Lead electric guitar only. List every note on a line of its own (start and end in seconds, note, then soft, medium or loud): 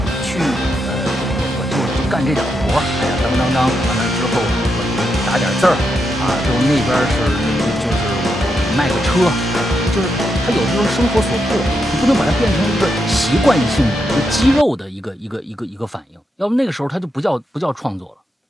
0.07 0.38 C5 medium
0.39 0.56 B4 medium
0.56 2.33 C5 medium
2.36 2.69 E5 loud
2.69 3.15 F5 loud
3.20 3.53 D5 loud
3.53 4.00 C5 loud
4.00 4.33 A#4 medium
4.34 4.64 A#4 medium
4.99 5.32 C5 loud
5.33 5.82 C5 loud
5.82 6.11 D5 loud
6.29 6.46 E5 loud
6.46 6.78 D5 loud
6.78 7.09 F5 loud
7.11 7.26 D5 loud
7.28 7.58 C5 loud
7.60 7.90 E5 loud
7.91 8.40 F5 medium
8.41 8.74 D5 loud
8.73 9.22 C5 medium
9.22 9.54 A#4 medium
9.56 9.85 A#4 medium
10.19 10.49 E5 loud
10.52 10.68 G5 loud
10.68 11.15 E5 loud
11.16 11.47 E5 loud
11.50 11.82 F5 loud
11.83 12.33 F5 medium
12.32 12.47 D5 medium
12.48 12.63 C5 medium
12.64 12.81 C5 medium
12.81 12.97 D5 medium
12.98 13.64 F5 medium
13.63 13.78 E5 medium
13.79 14.28 D5 loud
14.29 14.61 C5 loud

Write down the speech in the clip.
去呃，我我就就干这点活哎呀，当当当，完了之后我就打点字儿啊，之后那边是就就是我我我卖个车，哎，就是他有的时候生活所迫，你不能把它变成一个习惯性的一个肌肉的一个一个一个一个反应，要不那个时候他就不叫不叫创作了，